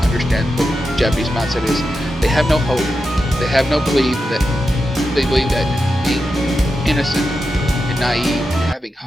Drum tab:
RD |x-x-x-x-x-x-x-x-|x-x-x-x-x-x-x-x-|x-x-x-x-x-x-x---|x-x-x-x-x-x-x-x-|
SD |----o-------o---|----o-------o---|----o-------o-oo|----o-------o-o-|
BD |o-o----oo-------|o-o----oo-------|o-o---ooo-------|o-o----oo-------|